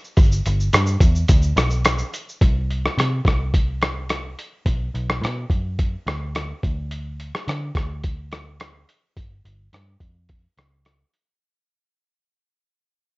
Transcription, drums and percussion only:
0.05 shaker
0.17 kick, closed hi-hat, shaker
0.32 shaker
0.46 closed hi-hat, shaker
0.60 shaker
0.73 cross-stick, closed hi-hat, shaker
0.86 shaker
1.00 kick, closed hi-hat, shaker
1.15 shaker
1.28 kick, closed hi-hat, shaker
1.42 shaker
1.57 cross-stick, closed hi-hat, shaker
1.70 shaker
1.85 cross-stick, closed hi-hat, shaker
1.98 shaker
2.14 closed hi-hat, shaker
2.29 shaker
2.41 kick, closed hi-hat
2.71 closed hi-hat
2.86 cross-stick
2.99 cross-stick, closed hi-hat
3.25 kick, cross-stick, closed hi-hat
3.54 kick, closed hi-hat
3.82 cross-stick, closed hi-hat
4.10 cross-stick, closed hi-hat
4.39 closed hi-hat
4.66 kick, closed hi-hat
4.95 closed hi-hat
5.10 cross-stick
5.24 cross-stick, closed hi-hat
5.50 kick, closed hi-hat
5.79 kick, closed hi-hat
6.07 cross-stick, closed hi-hat
6.35 cross-stick, closed hi-hat
6.63 kick, closed hi-hat
6.91 closed hi-hat
7.20 closed hi-hat
7.35 cross-stick
7.48 cross-stick, closed hi-hat
7.75 kick, cross-stick, closed hi-hat
8.04 kick, closed hi-hat
8.32 cross-stick, closed hi-hat
8.60 cross-stick, closed hi-hat
8.89 closed hi-hat
9.17 kick, closed hi-hat
9.45 closed hi-hat
9.73 cross-stick, closed hi-hat
10.00 kick, closed hi-hat
10.29 kick, closed hi-hat
10.58 cross-stick, closed hi-hat
10.85 cross-stick, closed hi-hat
11.13 closed hi-hat

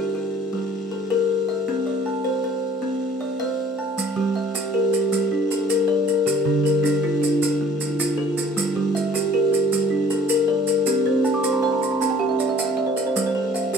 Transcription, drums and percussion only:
3.98 maracas
4.55 maracas
4.93 maracas
5.13 maracas
5.51 maracas
5.70 maracas
6.08 maracas
6.27 maracas
6.66 maracas
6.85 maracas
7.23 maracas
7.42 maracas
7.81 maracas
8.00 maracas
8.38 maracas
8.58 maracas
8.96 maracas
9.15 maracas
9.54 maracas
9.73 maracas
10.10 maracas
10.29 maracas
10.67 maracas
10.86 maracas
11.25 maracas
11.44 maracas
11.83 maracas
12.02 maracas
12.40 maracas
12.59 maracas
12.97 maracas
13.16 maracas
13.55 maracas
13.74 maracas

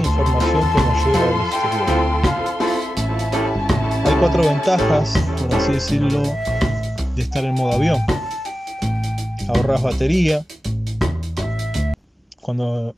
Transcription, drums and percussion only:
0.04 closed hi-hat
0.26 closed hi-hat
0.40 closed hi-hat
0.61 closed hi-hat
0.77 kick, cross-stick, closed hi-hat, high bongo
1.00 closed hi-hat
1.14 closed hi-hat, high bongo
1.52 closed hi-hat
1.72 closed hi-hat
1.87 closed hi-hat
2.24 kick, cross-stick, closed hi-hat
2.46 closed hi-hat
2.60 open hi-hat, high bongo, low bongo
2.82 closed hi-hat
2.97 closed hi-hat
3.19 closed hi-hat
3.32 closed hi-hat
3.69 kick, cross-stick, closed hi-hat, high bongo
3.91 closed hi-hat
4.05 closed hi-hat, high bongo
4.43 closed hi-hat
4.63 closed hi-hat
4.79 closed hi-hat
5.15 kick, cross-stick, closed hi-hat
5.37 closed hi-hat
5.51 closed hi-hat, high bongo, low bongo
5.73 closed hi-hat
5.88 closed hi-hat
6.10 closed hi-hat
6.24 closed hi-hat
6.45 closed hi-hat
6.61 kick, cross-stick, closed hi-hat
6.83 closed hi-hat
6.98 closed hi-hat
7.20 closed hi-hat
7.36 closed hi-hat
7.56 closed hi-hat
7.71 closed hi-hat
7.94 closed hi-hat
8.08 kick, cross-stick, closed hi-hat
8.31 closed hi-hat
8.45 closed hi-hat
8.67 closed hi-hat
8.82 closed hi-hat
9.04 closed hi-hat
9.18 closed hi-hat
9.39 closed hi-hat
9.55 kick, cross-stick, closed hi-hat
9.76 closed hi-hat
9.91 closed hi-hat
10.14 closed hi-hat
10.28 closed hi-hat
10.50 closed hi-hat
10.65 closed hi-hat
10.87 closed hi-hat
11.01 kick, cross-stick, closed hi-hat
11.23 closed hi-hat
11.37 cross-stick, closed hi-hat
11.59 closed hi-hat
11.74 closed hi-hat

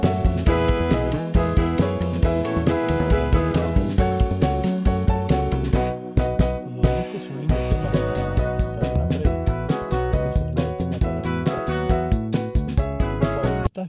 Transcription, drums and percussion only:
0.03 snare, ride
0.25 kick, ride
0.36 snare
0.46 kick, ride
0.68 kick, ride
0.91 snare, ride
1.12 ride
1.34 kick, ride
1.57 kick, ride
1.78 snare, ride
2.02 ride
2.13 snare
2.22 kick, ride
2.45 ride
2.66 snare, ride
2.88 ride
3.10 kick, ride
3.33 kick, ride
3.54 snare, ride
3.76 kick, open hi-hat, ride
3.89 snare
3.98 kick, hi-hat pedal, ride
4.20 kick, ride
4.42 snare, ride
4.63 snare, ride
4.85 kick, ride
5.08 kick, ride
5.29 snare, ride
5.52 ride
5.63 snare
5.73 kick, snare, crash
6.17 kick, snare
6.39 kick, snare
6.83 kick, snare, crash
7.49 kick, crash
7.71 kick, closed hi-hat
7.94 snare, closed hi-hat
8.15 snare, closed hi-hat
8.37 kick, closed hi-hat
8.59 kick, closed hi-hat
8.82 snare
8.95 mid tom
9.10 snare
9.25 kick, closed hi-hat
9.47 kick, closed hi-hat
9.69 snare, closed hi-hat
9.91 snare, closed hi-hat
10.13 kick, closed hi-hat
10.36 kick, closed hi-hat
10.57 snare, closed hi-hat
10.80 closed hi-hat
10.91 snare
11.01 kick, closed hi-hat
11.24 closed hi-hat
11.46 snare, closed hi-hat
11.67 closed hi-hat
11.89 kick, closed hi-hat
12.12 kick, closed hi-hat
12.33 snare, closed hi-hat
12.55 kick, closed hi-hat
12.67 snare
12.78 kick, closed hi-hat
13.00 kick, closed hi-hat
13.22 snare, closed hi-hat
13.43 snare, closed hi-hat

